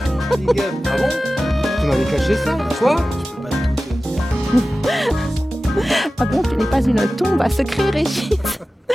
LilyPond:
<<
  \new Staff \with { instrumentName = "Alto saxophone" } { \time 4/4 \key bes \minor \tempo 4 = 113 r4. c''4 ees''4 des''8 | c''8 bes'16 aes'2 r4 r16 | r1 | r1 | }
  \new Staff \with { instrumentName = "Clean electric guitar" } { \time 4/4 \key bes \minor r16 <ees' f' c''>16 r8 <ees' f' c''>16 r16 <ees' f' des''>16 r8. <ees' f' c''>8 <ees' f' des''>16 r16 <ees' f' des''>16 r16 | r16 <ees' f' c''>16 r8 <ees' f' c''>16 r16 <ees' f' c''>16 r8. <ees' f' c''>16 r4 <ees' f' c''>16 | r16 <des' aes' c''>16 r8 <des' aes' c''>16 r16 <des' aes' des''>16 r8. <des' aes' c''>16 r16 <des' aes' des''>16 r16 <des' aes' des''>16 r16 | r16 <des' aes' c''>16 r8 <des' aes' c''>16 r16 <des' aes' c''>16 r8. <des' aes' c''>16 r4 <des' aes' c''>16 | }
  \new Staff \with { instrumentName = "Clean electric guitar" } { \time 4/4 \key bes \minor des'16 r16 aes16 r8 bes16 r16 c'16 r16 bes16 c'16 r16 bes16 r8 aes16 | des'16 r16 aes16 r8 bes16 r16 c'16 r16 bes16 c'16 r8 bes16 r16 aes16 | bes16 r16 aes16 r8 bes16 r16 des'16 r16 bes16 des'16 r16 bes16 r8 aes16 | bes16 r16 aes16 r8 bes16 r16 des'16 r16 bes16 des'16 r8 bes16 r16 aes16 | }
  \new Staff \with { instrumentName = "Tine electric piano" } { \clef bass \time 4/4 \key bes \minor << { <ees f c'>16 r8 <ees f c'>16 r16 <ees f c'>16 r8 <f c'>16 r16 <ees f c'>16 r8. <ees f c'>16 r16 | <ees f c'>16 r8 <ees f c'>16 r16 <ees f c'>16 r8 <f c'>16 r16 <ees f c'>16 r8. <ees f c'>16 r16 | aes'4. ees'4. r4 | bes'4. aes'4. r4 | } \\ { r8 des16 r4 des16 r16 des16 r4. | r8 des16 r4 des16 r16 des16 r4. | <des aes c'>4. r4 <des aes c'>8 r4 | r8 <des aes c'>4. r4 <des aes c'>8 r8 | } >> }
  \new Staff \with { instrumentName = "Slap bass" } { \clef bass \time 4/4 \key bes \minor des,8. c,16 r8 c,8 r8 des,8 r8 c,16 c,16 | des,8. ees,16 r8 f,8 r8 des,8 r4 | bes,,8. aes,,16 r8 aes,,8 r8 bes,,8 r8 aes,,16 a,,16 | bes,,8. des,16 r8 f,8 r8 des,8 r4 | }
  \new DrumStaff \with { instrumentName = "Drums" } \drummode { \time 4/4 <hh bd>16 sn16 hh8 <hh sn>8 hh16 hh16 hh16 hh16 <hh sn>16 bd16 <hh sn>16 bd16 hho16 sn16 | <hh bd>16 sn16 hh8 <hh sn>8 <hh bd>16 hh16 hh8 <hh sn>16 bd16 <hh sn>16 bd16 hho16 <bd sn>16 | <cymc bd>16 <hh sn>16 hh8 <hh sn>8 <hho bd>8 <hh bd>16 hh16 <hh bd sn>8 <hh sn>8 hh16 sn16 | <hh bd>16 sn16 <hh bd>8 <hh sn>8 hh8 <hh bd>16 hh16 <hh sn>8 <hh sn>8 <hh bd>16 sn16 | }
>>